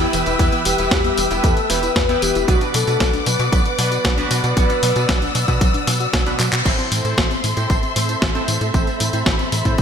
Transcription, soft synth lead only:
Already playing: E4
0.39 E4
0.66 G4
1.44 A4
1.70 B4
2.22 G4
2.49 F#4
2.75 A4
3.27 B4

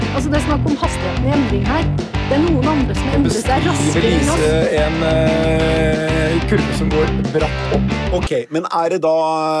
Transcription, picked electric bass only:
0.02 G1
0.18 E1
0.35 E1
0.51 E1
0.83 F1
1.17 E1
1.33 G1
1.50 E1
1.66 G1
1.82 G1
2.14 G1
2.48 G1
2.63 A1
2.81 G1
2.97 G1
3.13 G1
3.46 G1
3.62 G1
3.95 D2
4.28 C2
4.45 C2
4.78 C2
5.11 C2
5.26 D2
5.44 C2
5.60 C2
5.76 C2
6.09 C2
6.42 C2
6.59 D2
6.75 C2
6.91 C2
7.07 C2
7.41 C2
7.74 C2
7.90 D2
8.06 C2
8.23 C2

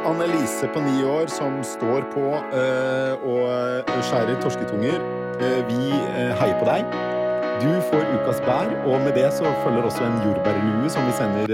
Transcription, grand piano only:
Already playing: A2 E3 A3 C#4 E4 F#4
0.28 A3 C#4 E4 F#4
0.79 A3 C#4 E4 F#4
1.30 A3 C#4 E4 F#4
1.81 A3 C#4 E4 F#4
2.33 A3 C#4 E4 G#4 G#5
2.84 F#5
3.11 C#5
3.36 E5
3.62 C#5
3.87 F#3 B3 D#4 F#4
4.38 F#3 B3 D#4 F#4
4.89 F#3 B3 D#4 F#4
5.40 F#3 B3 D#4 F#4
5.91 F#3 B3 D#4 G#4
6.41 F#3 B3 D#4 G#4
6.92 F#3 B3 D#4 F#4
7.42 F#3 B3 D#4 F#4
7.92 G#2 C#4 D#4 E4 G#4
8.42 C#4 D#4 E4 B4
8.93 C#4 D#4 E4 G#4
9.44 C#4 D#4 E4 G#4
9.94 C#4 D#4 E4 B4
10.44 C#4 D#4 E4 G#4
10.95 C#4 D#4 E4 G#4

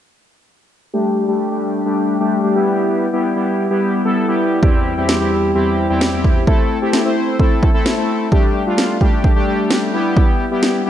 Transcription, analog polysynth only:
0.93 G3 A3 D4 G4
1.28 G3 A3 D4 G4
1.51 G3 A3 D4 G4
1.86 G3 A3 D4 G4
2.20 G3 A3 D4 G4
2.43 G3 A3 D4 G4
2.55 G3 B3 E4 G4
3.13 G3 B3 E4 G4
3.36 G3 B3 E4 G4
3.71 G3 B3 E4 G4
4.05 G3 B3 E4 A4
4.28 G3 B3 E4 G4
4.63 E2 G3 C4 E4 G4
4.98 E2 G3 C4 E4 G4
5.21 E2 G3 C4 E4 G4
5.55 E2 G3 C4 E4 G4
5.90 E2 G3 C4 E4 G4
6.13 E2 G3 C4 E4 G4
6.47 A3 C4 E4 A4
6.82 A3 C4 E4 G4
7.05 A3 C4 E4 C5
7.39 A3 C4 E4 A4
7.74 A3 C4 E4 A4
7.97 A3 C4 E4 A4
8.32 G3 A3 D4 G4
8.66 G3 A3 D4 F4
9.01 G3 A3 D4 G4
9.36 G3 A3 D4 G4
9.47 G3 A3 D4 G4
9.93 G3 B3 E4 G4
10.51 G3 B3 E4 G4
10.86 G3 B3 E4 G4

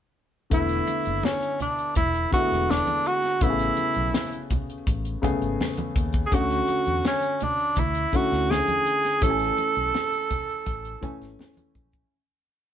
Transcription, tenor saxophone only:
0.54 E4
1.25 C#4
1.62 D4
1.97 E4
2.33 F#4
2.70 D4
3.07 F#4
3.43 E4
6.26 G#4
6.35 F#4
7.07 C#4
7.44 D4
7.79 E4
8.16 F#4
8.51 G#4
9.23 A4

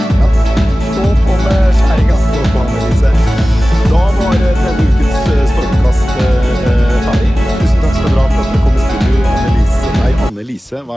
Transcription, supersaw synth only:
0.10 A3 C#4 E4 C#5
0.45 A3 C#4 E4 C#5 E5
0.80 A3 C#4 E4 C#5 E5
1.15 A3 C#4 E4 C#5 E5
1.39 A3 C#4 E4 C#5 F#5
1.74 A3 C#4 E4 C#5 A5
1.97 A3 C#4 E4 C#5 E5
2.33 A3 C#4 E4 C#5 E5
2.68 A3 C#4 E4 C#5 E5
3.03 A3 C#4 E4 C#5 E5
3.26 A3 C#4 E4 C#5 F#5
3.62 A3 C#4 E4 C#5 A5
3.85 A3 C#4 F#4 C#5 F#5
4.20 A3 C#4 F#4 C#5 F#5
4.55 A3 C#4 F#4 C#5 F#5
4.90 A3 C#4 F#4 C#5 F#5
5.14 A3 C#4 F#4 C#5 G#5
5.49 A3 C#4 F#4 C#5 A5
5.72 A3 C#4 F#4 F#5
6.08 A3 C#4 F#4 C#5 F#5
6.43 A3 C#4 F#4 C#5 F#5
6.78 A3 C#4 F#4 C#5 F#5
7.01 A3 C#4 F#4 C#5 G#5
7.36 A3 C#4 F#4 C#5 E5
7.60 G#3 C#4 E4 C#5 E5
7.95 G#3 C#4 E4 C#5 E5
8.30 G#3 C#4 E4 C#5 E5
8.65 G#3 C#4 E4 C#5 E5
8.89 G#3 C#4 E4 C#5 F#5
9.24 G#3 C#4 E4 C#5 G#5
9.47 G#3 C#4 E4 C#5 E5
9.83 G#3 C#4 E4 C#5 E5
10.18 G#3 C#4 E4 C#5 E5

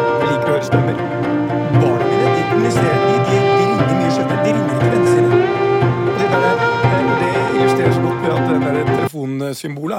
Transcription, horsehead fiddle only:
Already playing: A#4
0.72 D4
0.80 F4
0.87 D4
0.96 F4
1.05 D4
1.13 F4
1.22 D4
1.49 D4
1.75 F4
2.01 G4
2.52 F4
2.76 G4
3.28 G4
3.80 C4
4.30 D4
4.80 F4
5.32 G4
5.83 F4
6.08 G4
6.33 A#4
6.59 A#4
6.84 G4
6.92 A#4
7.00 G4
7.08 A#4
7.17 G4
7.23 A#4
7.32 G4
7.40 A#4
7.48 G4
7.78 G4
7.85 F4
8.88 G4

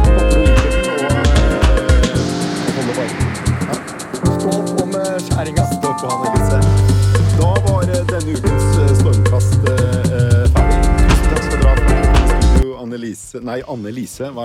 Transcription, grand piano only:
Already playing: G#3 D#4 F4 A#4 C5
0.03 G#3 D#4 F4 A#4 C5
1.35 G#3 D#4 F4 A#4 C5
2.12 F3 D4 G4
2.17 A4 E5
2.25 F5
4.23 F3 D4 G4
4.28 A4 D5
5.57 F5
5.84 A5 D6
6.10 G5 C6
6.25 E5 A5
6.33 G3 D4 A4
6.38 A#4 E5
8.44 G3 D4 A4
8.48 A#4 C5
10.56 F3 D4 G4 A4 F5
11.87 F3 D4 G4 A4 E5
11.97 F5

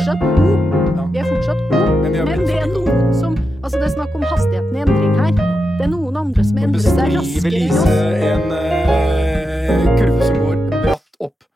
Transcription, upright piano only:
Already playing: F5
0.21 D#3 A3 C4 F4
0.71 D#3 G#3 C4 F4
1.23 C5
1.70 D#3 G#3 C4 F4 D#5
1.88 A#4
2.38 C5
2.86 C#3 A#3 C4 G#4 C#5
3.73 C#5
4.22 D#5
4.39 A#4
4.87 D#3 G#3 C4 G4 C5
5.39 D#5
6.85 D#3 F#3 C#4 F4
7.70 D#3 G#3 C4 F#4
7.86 F#4 C5 D#5 F#5
8.21 D#4 G#4 C5 D#5
8.71 F4 F5
8.88 G#4 C#5 F5 G#5
9.68 F3 A#3 C#4 G#4
9.86 F4 A#4 C#5 F5
10.20 C#4 G#4 A#4 C#5
10.72 D#4 D#5
10.87 G4 A#4 C#5 G5

